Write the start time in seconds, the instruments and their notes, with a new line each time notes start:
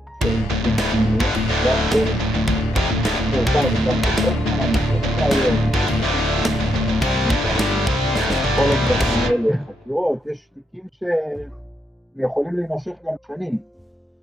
0.21 fingered electric bass D1, distorted electric guitar D2 A2, string section D3 A3 D4 F4, kick, china
0.50 fingered electric bass D1, distorted electric guitar D2 A2
0.63 fingered electric bass D1, distorted electric guitar D2 A2
0.78 fingered electric bass D1, distorted electric guitar D2 A2, snare, china
0.92 fingered electric bass D1, distorted electric guitar D2 A2
1.20 fingered electric bass G1, distorted electric guitar G2 D3, kick
1.35 fingered electric bass D1, distorted electric guitar D2 A2, china
1.49 fingered electric bass D1, distorted electric guitar D2 A2 D3
1.91 fingered electric bass D1, distorted electric guitar D2 A2, snare, china
2.05 fingered electric bass D1, distorted electric guitar D2 A2
2.19 fingered electric bass D1, distorted electric guitar D2 A2
2.34 fingered electric bass D1, distorted electric guitar D2 A2
2.47 fingered electric bass D1, distorted electric guitar D2 A2, kick, china
2.76 fingered electric bass F1, distorted electric guitar F2 C3, kick
2.90 fingered electric bass D1, distorted electric guitar D2 A2
3.04 fingered electric bass D1, distorted electric guitar D2 A2, snare, china
3.19 fingered electric bass D1, distorted electric guitar D2 A2
3.33 fingered electric bass D1, distorted electric guitar D2 A2
3.47 fingered electric bass C2, distorted electric guitar C3 G3, kick
3.61 fingered electric bass D1, distorted electric guitar D2 A2, china
3.75 fingered electric bass D1, distorted electric guitar D2 A2
3.89 fingered electric bass D1, distorted electric guitar D2 A2
4.03 fingered electric bass D1, distorted electric guitar D2 A2, kick
4.17 fingered electric bass D1, distorted electric guitar D2 A2, snare, china
4.46 fingered electric bass D1, distorted electric guitar D2 A2
4.60 fingered electric bass D1, distorted electric guitar D2 A2
4.74 fingered electric bass D1, distorted electric guitar D2 A2, kick, china
5.03 fingered electric bass D1, distorted electric guitar D2 A2
5.18 fingered electric bass D1, distorted electric guitar D2 A2
5.31 fingered electric bass D1, distorted electric guitar D2 A2, snare, china
5.46 fingered electric bass D1, distorted electric guitar D2 A2
5.74 fingered electric bass G1, distorted electric guitar G2 D3, kick
5.88 fingered electric bass D1, distorted electric guitar D2 A2, china
6.02 fingered electric bass D1, distorted electric guitar D2 A2 D3
6.45 fingered electric bass D1, distorted electric guitar D2 A2, snare, china
6.60 fingered electric bass D1, distorted electric guitar D2 A2
6.74 fingered electric bass D1, distorted electric guitar D2 A2
6.87 fingered electric bass D1, distorted electric guitar D2 A2
7.01 fingered electric bass C2, distorted electric guitar C3 G3 C4, kick, china
7.30 fingered electric bass G1, distorted electric guitar G2 D3, kick
7.44 fingered electric bass D1, distorted electric guitar D2 A2
7.58 fingered electric bass G1, distorted electric guitar G2 D3 G3, snare, china
7.86 fingered electric bass C2, distorted electric guitar C3 G3 C4, kick
8.15 fingered electric bass D1, distorted electric guitar D2 A2, snare
8.29 fingered electric bass F1, distorted electric guitar F2 C3, snare
8.43 fingered electric bass G1, distorted electric guitar G2 D3 G3, high tom
8.58 high tom
8.72 fingered electric bass C2, distorted electric guitar C3 G3, mid tom
8.87 fingered electric bass D1, distorted electric guitar D2 A2, mid tom
9.00 fingered electric bass D1, distorted electric guitar D2 A2 D3, string section D3 A3 D4 F4, kick, crash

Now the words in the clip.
של תיק פלילי, גם זה משתנה. תיק מורכב ייקח יותר זמן, איסוף ראיות, איסוף עדויות, ואין ראיות, כל הדברים האלה, חקירות, יש תיקים שיכולים להימשך גם שנים,